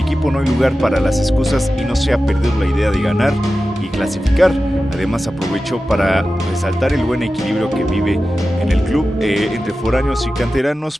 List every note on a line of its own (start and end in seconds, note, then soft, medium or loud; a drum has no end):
0.00 0.75 D#2 medium
0.00 0.30 D#4 medium
0.30 0.76 C#4 medium
0.46 snare medium
0.46 hi-hat pedal medium
0.46 ride medium
0.78 0.87 D#2 soft
0.78 1.42 F#3 medium
0.78 1.42 C4 medium
0.78 1.74 C4 medium
0.78 1.42 D#4 medium
0.78 ride soft
0.96 1.74 G#1 medium
0.96 kick soft
0.96 ride soft
1.29 kick soft
1.46 snare medium
1.46 hi-hat pedal medium
1.46 ride medium
1.77 1.93 C2 medium
1.77 2.29 C#4 medium
1.77 ride soft
1.94 2.89 C#2 medium
1.94 kick soft
1.94 ride soft
2.28 2.43 A#4 medium
2.28 ride soft
2.44 2.90 G#4 medium
2.44 snare medium
2.44 hi-hat pedal soft
2.44 ride medium
2.93 3.72 G#2 medium
2.93 3.24 G#4 medium
2.93 kick soft
2.93 ride soft
3.27 3.73 F4 medium
3.27 snare soft
3.43 snare medium
3.43 hi-hat pedal medium
3.43 ride medium
3.76 3.84 G#2 soft
3.76 ride soft
3.93 4.71 G2 medium
3.93 4.22 F3 medium
3.93 4.23 A#3 medium
3.93 4.23 C#4 medium
3.93 4.08 D#4 medium
3.93 kick soft
3.93 ride medium
4.26 4.88 C#4 medium
4.26 kick medium
4.26 ride medium
4.43 hi-hat pedal soft
4.75 4.90 C#2 medium
4.75 5.38 E3 medium
4.75 5.39 A#3 medium
4.75 5.39 C#4 medium
4.92 5.87 C2 medium
4.92 kick soft
4.92 ride medium
5.41 5.89 E4 medium
5.41 snare medium
5.41 hi-hat pedal medium
5.41 ride medium
5.90 6.86 F2 medium
5.90 6.20 D#3 medium
5.90 6.20 G#3 medium
5.90 6.21 C4 medium
5.90 6.25 G#4 medium
5.90 kick soft
5.90 ride soft
6.26 6.74 F4 medium
6.40 snare soft
6.40 hi-hat pedal soft
6.40 ride medium
6.73 6.80 F4 medium
6.73 ride soft
6.86 7.84 C2 medium
6.86 6.90 D4 medium
6.86 kick soft
6.86 ride medium
6.92 7.42 D#4 medium
7.38 7.74 C4 medium
7.38 snare medium
7.38 hi-hat pedal soft
7.38 ride medium
7.71 8.35 A3 medium
7.71 8.35 D#4 medium
7.71 7.90 F4 medium
7.71 8.35 F#4 medium
7.71 ride soft
7.88 8.67 F2 medium
7.88 8.13 D#4 medium
7.88 kick soft
7.88 ride soft
8.12 8.22 A3 medium
8.22 8.63 C4 medium
8.38 snare medium
8.38 hi-hat pedal soft
8.38 ride medium
8.62 8.71 G#3 medium
8.70 8.79 F2 soft
8.70 9.34 F3 medium
8.70 9.34 A3 medium
8.70 9.34 A3 loud
8.70 9.34 D#4 medium
8.70 9.34 F#4 medium
8.70 kick medium
8.70 ride medium
8.87 9.82 C2 medium
9.20 snare soft
9.36 9.89 F4 medium
9.36 snare medium
9.36 hi-hat pedal medium
9.36 ride medium
9.69 ride soft
9.85 10.59 A#1 loud
9.85 10.21 G#4 medium
9.85 kick soft
9.85 ride soft
10.21 10.57 F4 medium
10.35 snare medium
10.35 hi-hat pedal soft
10.35 ride medium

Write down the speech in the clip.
equipo no hay lugar para las excusas y no se ha perdido la idea de ganar y clasificar. Además aprovechó para resaltar el buen equilibrio que vive en el club eh, entre foráneos y canteranos,